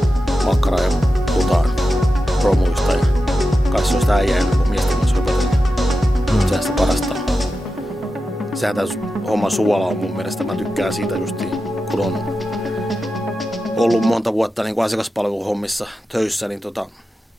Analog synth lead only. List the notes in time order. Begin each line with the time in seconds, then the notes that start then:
Already playing: G#4
1.03 F#4
2.53 G#4
3.53 F#4
5.02 F#4
6.53 D4
7.53 G#4
9.03 F#4
10.52 G#4
11.53 A4
13.03 C#5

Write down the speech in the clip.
makkaraa ja puhutaan romuista ja kai se on sitä äijäilyä, kun miesten kanssa höpötellään. Mm. Sehän sitä parasta on. Sehän tämä homma suola on mun mielestä. Mä tykkään siitä justiin, kun on ollut monta vuotta niin kuin asiakaspalveluhommissa töissä, niin tota,